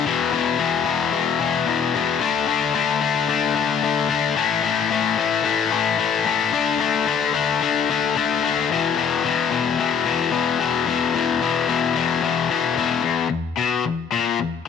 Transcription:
0.06 E2 B2 E3
0.32 E2 B2 E3
0.59 E2 B2 E3
0.85 E2 B2 E3
1.13 E2 B2 E3
1.40 E2 B2 E3
1.67 E2 B2 E3
1.94 E2 B2 E3
2.20 D3 A3 D4
2.47 D3 A3 D4
2.75 D3 A3 D4
3.01 D3 A3 D4
3.29 D3 A3 D4
3.55 D3 A3 D4
3.83 D3 A3 D4
4.09 D3 A3 D4
4.37 A2 E3 A3
4.63 A2 E3 A3
4.91 A2 E3 A3
5.18 A2 E3 A3
5.44 A2 E3 A3
5.72 A2 E3 A3
5.98 A2 E3 A3
6.25 A2 E3 A3
6.53 D3 A3 D4
6.80 D3 A3 D4
7.07 D3 A3 D4
7.34 D3 A3 D4
7.62 D3 A3 D4
7.89 D3 A3 D4
8.16 D3 A3 D4
8.43 D3 A3 D4
8.72 E2 B2 E3
8.97 E2 B2 E3
9.25 E2 B2 E3
9.51 E2 B2 E3
9.79 E2 B2 E3
10.05 E2 B2 E3
10.32 E2 B2 E3
10.59 E2 B2 E3
10.86 E2 B2 E3
11.14 E2 B2 E3
11.41 E2 B2 E3
11.68 E2 B2 E3
11.95 E2 B2 E3
12.22 E2 B2 E3
12.50 E2 B2 E3
12.77 E2 B2 E3
13.03 E2
13.30 E2
13.57 B2
13.84 E2
14.12 A#2
14.39 E2

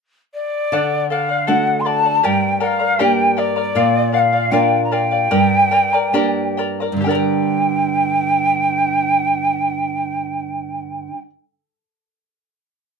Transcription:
0.34 D5
0.72 D3 A4 D5 F#5
1.10 A4 D5 F5 F#5
1.29 D5 F#5
1.47 A3 D4 F#4 A4 D5 F#5
1.80 C6
1.85 A4 D5 F#5 A5
2.04 D5 F#5
2.23 G2 G4 A#4 D5 G5 A#5
2.60 A#4 D5 F#5 G5 A#5
2.66 F5
2.79 A#4 D5 A#5
2.99 A#3 D4 G4 A#4 D5 G5 A#5
3.37 A#4 D5 G5 A#5
3.56 A#4 D5 A#5
3.75 A#2 A#4 D5 F5
4.12 A#4 D5 F5 F#5
4.19 F5
4.33 D5 F5
4.51 A#3 D4 F4 A#4 D5 F5 G5
4.84 A#5
4.91 A#4 D5 F5 G5
5.11 D5 F5
5.31 G2 G4 A#4 D5 G5 A#5
5.71 A#4 D5 G5 A#5
5.93 A#4 D5 A#5
6.13 A#3 D4 G4 A#4 D5 G5 A#5
6.57 A#4 D5 G5 A#5
6.80 A#4 D5 A#5
6.92 G2
6.97 D3
7.01 G3 G4 G5
7.06 D4 A#4 D5 G5
7.10 A#4 A#5
7.15 D5

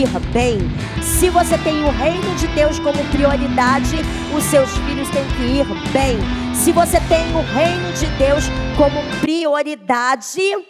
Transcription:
0.04 E1 E2 B2, snare, ride bell
0.23 E1 E2 B2, kick
0.32 E2 B2, kick
0.41 G1 E2 B2, kick, ride bell
0.60 E2 B2, kick
0.69 E2 B2
0.77 A1 A2 E3 A3, snare
0.96 A1 A2 E3 E4, floor tom
1.06 A2 E3
1.14 E1 E2 E3 B3 E4 G4, kick, crash, china
1.50 D2 D3 G4, snare, china
1.68 E1 E2 G4
1.86 E1 E2 E4, kick, china
2.05 E1 E2
2.15 F4
2.22 F1 F2, snare, china
2.40 A#1 A#2 E4, kick
2.58 E1 E2, kick, china
2.87 D4
2.94 F1 F2, snare, china
3.12 G1 G2 C4, kick
3.31 E1 E2 B3, kick, china
3.48 E1 E2
3.66 A#1 A#2, snare, china
3.85 B1 B2 E4, kick
4.03 E1 E2 D4, kick, china, crash
4.39 D2 D3 G4, snare, china
4.56 E1 E2 G4
4.75 E1 E2 E4, kick, china
4.93 E1 E2
5.03 F4
5.11 F1 F2, snare, china
5.29 A#1 A#2 E4, kick
5.48 E1 E2, kick, china
5.76 D4
5.83 F1 F2, snare, china
6.02 G1 G2 C4, kick
6.20 E1 E2 B3, kick, china
6.59 snare
6.77 snare
6.91 F1 F2 C3 F3 A3 G4 A4, kick, crash, china
6.95 F3 C4 F4 A4
7.11 F1 B3 B4, kick
7.30 F1, kick, china
7.45 F1 C4 C5
7.63 F1 C4 C5, snare, china
7.83 F2 F3 A3 C4 F4 A4
8.00 A1 F3 A3 C4 D4 F4 A4 D5, kick, china
8.19 F1 F2 C3 F3, kick
8.36 F1 F2 C3 A3 C4 F4 C5, kick, china
8.40 F3 A4
8.57 F1, kick
8.72 F1 D4 D5, kick, china
8.92 F1
9.10 F1 C4 C5, snare, china

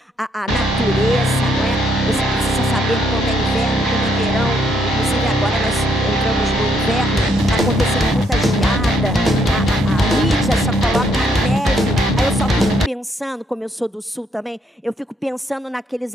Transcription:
0.48 C1 C2 G2 C3
0.72 C1
0.92 C1
1.11 C1 C2 G2 C3
1.33 C1
1.53 C1 C2 G2 C3
1.73 C1 C2 G2 C3
1.95 C1
2.15 C1 C2 G2
2.19 C3
2.38 C1
2.58 C1
2.77 C1 C2 G2 C3
3.00 C1
3.19 C1 C2 G2 C3
3.41 C1 C2 G2 C3
3.82 C1 C2 G2
3.86 C3
4.06 C1
4.28 C1
4.45 C1 C2 G2 C3
4.70 C1
4.87 C1 C2 G2 C3
5.08 C1 C2 G2 C3
5.31 C1
5.49 C1 C2 G2
5.54 C3
5.74 C1
5.94 C1
6.12 C1 C2 G2 C3
6.35 C1
6.54 C1 G2 C3
6.58 C2
6.74 C1 C2 G2
6.78 C3
7.17 C1 C2 G2, kick, crash
7.28 C1 C2 G2
7.38 C1 C2 G2, open hi-hat
7.48 D#1 D#2 A#2, kick
7.58 C1 C2 G2, snare, open hi-hat
7.70 C1 C2 G2
7.79 C1 C2 G2 C3, kick, open hi-hat
8.01 D1 D2 A2, kick, open hi-hat
8.12 C1 C2 G2
8.21 muted distorted electric guitar stroke, muted picked electric bass stroke, open hi-hat
8.32 G1 G2 D3, kick
8.42 C1 C2 G2, snare, open hi-hat
8.53 C1 C2 G2
8.62 C2 C3 G3, kick, open hi-hat
8.73 C1 C2 G2
8.83 C1 C2 G2, kick, open hi-hat
8.95 C1 C2 G2
9.05 C1 C2 G2, open hi-hat
9.14 A#1 A#2 F3, kick
9.25 C1 C2 G2, snare, open hi-hat
9.36 C1 C2 G2
9.45 F1 F2 C3, kick, open hi-hat
9.57 C1 C2 G2
9.66 C1 C2 G2, kick, open hi-hat
9.76 C1 C2 G2
9.87 C1 C2 G2, open hi-hat
9.98 G#1 G#2 D#3 G#3, kick, snare
10.10 snare, open hi-hat
10.19 C1 C2 G2
10.29 C1 C2 G2, kick, open hi-hat
10.40 C1 C2 G2
10.51 C1 C2 G2, kick, open hi-hat
10.61 C1 C2 G2
10.72 C1 C2 G2, open hi-hat
10.81 D#1 D#2 A#2, kick
10.93 C1 C2 G2, snare, open hi-hat
11.02 C1 C2 G2
11.13 C1 C2 G2 C3, kick, open hi-hat
11.35 D1 D2 A2, kick, open hi-hat
11.46 C1 C2 G2
11.56 muted distorted electric guitar stroke, muted picked electric bass stroke, open hi-hat
11.66 G1 G2 D3, kick
11.77 C1 C2 G2, snare, open hi-hat
11.88 C1 C2 G2
11.98 C2 C3 G3, kick, open hi-hat
12.08 C1 C2 G2
12.19 C1 C2 G2, kick, open hi-hat
12.29 C1 C2 G2
12.39 C1 C2 G2, open hi-hat
12.50 A#1 A#2 F3, kick
12.60 C1 C2 G2, snare, open hi-hat
12.71 C1 C2 G2
12.80 F1 F2 C3, kick, open hi-hat

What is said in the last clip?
à, à, natureza, não é? Você precisa saber quando é inverno, quando é verão. Inclusive, agora nós entramos no inverno, está acontecendo muita geada, a, a, a mídia só coloca a neve. Aí eu só fico pensando, como eu sou do sul também, eu fico pensando naqueles